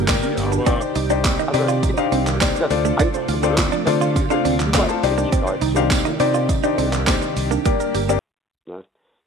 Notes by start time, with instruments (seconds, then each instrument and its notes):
Already playing: fingered electric bass G1, string machine D3 G3 A#3 G4
0.08 grand piano A#3 D4 G4 A#4 D5, synth arpeggio sound D5, kick, snare, clap, closed hi-hat, tambourine, shaker
0.23 synth arpeggio sound A#4, shaker
0.37 fingered electric bass G1, open hi-hat, tambourine, shaker
0.52 synth arpeggio sound D4, shaker
0.66 string machine D#3 D5, clean electric guitar C4, grand piano D4 D#4 G4 C5 D5, synth arpeggio sound D5, kick, closed hi-hat, tambourine, shaker
0.81 synth arpeggio sound C5, shaker
0.95 fingered electric bass C2, synth arpeggio sound D#4, muted clean electric guitar stroke, open hi-hat, tambourine, shaker
1.10 grand piano D4 D#4 G4 C5 D5, clean electric guitar D4, shaker
1.24 synth arpeggio sound C4, kick, snare, clap, closed hi-hat, tambourine, shaker
1.39 synth arpeggio sound D#3, clean electric guitar D#4, shaker
1.54 fingered electric bass C3, grand piano D4 D#4 G4 C5 D5, synth arpeggio sound D5, muted clean electric guitar stroke, open hi-hat, tambourine, shaker
1.68 clean electric guitar F4, shaker
1.83 synth arpeggio sound D#4, muted clean electric guitar stroke, kick, closed hi-hat, tambourine, shaker
1.97 grand piano D4 D#4 G4 C5 F5, synth arpeggio sound D4, clean electric guitar D#4, shaker
2.12 fingered electric bass C2, synth arpeggio sound C4, clean electric guitar D4, open hi-hat, shaker
2.27 synth arpeggio sound D#3, clap, shaker
2.41 clean electric guitar C4, grand piano D4 D#4 G4 C5 D5, synth arpeggio sound D5, kick, snare, clap, closed hi-hat, tambourine, shaker
2.56 synth arpeggio sound C5, muted clean electric guitar stroke, shaker
2.70 fingered electric bass D2, string machine C3 A3 F4 D5, grand piano D4 F4 A4 C5 D5, open hi-hat, tambourine, shaker
2.85 clean electric guitar A3, synth arpeggio sound D4, shaker
2.99 clean electric guitar D4, synth arpeggio sound D5, kick, closed hi-hat, tambourine, shaker
3.14 synth arpeggio sound C5, shaker
3.28 fingered electric bass D2, synth arpeggio sound F4, muted clean electric guitar stroke, open hi-hat, tambourine, shaker
3.43 clean electric guitar C4, grand piano D4 F4 A4 C5 D5, shaker
3.57 synth arpeggio sound C4, kick, snare, clap, closed hi-hat, tambourine, shaker
3.72 synth arpeggio sound F3, clean electric guitar D4, shaker
3.87 fingered electric bass D3, grand piano D4 F4 A4 C5 D5, synth arpeggio sound D5, muted clean electric guitar stroke, open hi-hat, tambourine, shaker
4.01 clean electric guitar F4, shaker
4.16 synth arpeggio sound F4, muted clean electric guitar stroke, kick, closed hi-hat, tambourine, shaker
4.30 clean electric guitar D4, grand piano D4 F4 A4 C5 F5, synth arpeggio sound D4, shaker
4.45 fingered electric bass D2, synth arpeggio sound C4, clean electric guitar D4, open hi-hat, shaker
4.60 synth arpeggio sound F3, clap, shaker
4.74 clean electric guitar C4, grand piano D4 F4 A4 C5 F5, synth arpeggio sound D5, kick, snare, clap, closed hi-hat, tambourine, shaker
4.89 synth arpeggio sound C5, grand piano A5, muted clean electric guitar stroke, shaker
5.03 fingered electric bass C2, string machine D#3 G4, grand piano D4 D#4 G4 C5 D5, open hi-hat, tambourine, shaker
5.18 clean electric guitar A#3, synth arpeggio sound D4, shaker
5.32 clean electric guitar C4, synth arpeggio sound D5, kick, closed hi-hat, tambourine, shaker
5.47 synth arpeggio sound C5, shaker
5.61 fingered electric bass C2, synth arpeggio sound D#4, muted clean electric guitar stroke, open hi-hat, tambourine, shaker
5.76 clean electric guitar D4, grand piano D4 D#4 G4 C5 F5, shaker
5.90 synth arpeggio sound C4, kick, snare, clap, closed hi-hat, tambourine, shaker
6.05 synth arpeggio sound D#3, clean electric guitar D#4, shaker
6.20 fingered electric bass C3, grand piano D4 D#4 G4 C5 D5, synth arpeggio sound D5, muted clean electric guitar stroke, open hi-hat, tambourine, shaker
6.34 clean electric guitar F4, shaker
6.49 synth arpeggio sound D#4, muted clean electric guitar stroke, kick, closed hi-hat, tambourine, shaker
6.63 grand piano D4 D#4 G4 C5 D5, synth arpeggio sound D4, clean electric guitar D#4, shaker
6.78 fingered electric bass C2, synth arpeggio sound C4, clean electric guitar D4, open hi-hat, shaker
6.93 synth arpeggio sound D#3, clap, shaker
7.07 clean electric guitar C4, grand piano D4 D#4 G4 C5 D5, synth arpeggio sound D5, kick, snare, clap, closed hi-hat, tambourine, shaker
7.22 synth arpeggio sound C5, muted clean electric guitar stroke, shaker
7.36 fingered electric bass C2, open hi-hat, tambourine, shaker
7.51 clean electric guitar A#3, synth arpeggio sound D4, shaker
7.65 string machine D3 G3 A#3, grand piano A#3 D4 G4 A#4 D5, clean electric guitar A#3, synth arpeggio sound D5, kick, closed hi-hat, shaker
7.80 synth arpeggio sound A#4, shaker
7.95 fingered electric bass G1, synth arpeggio sound G4, muted clean electric guitar stroke, open hi-hat, tambourine, shaker
8.09 grand piano A#3 D4 G4 A#4 D5, clean electric guitar C4, shaker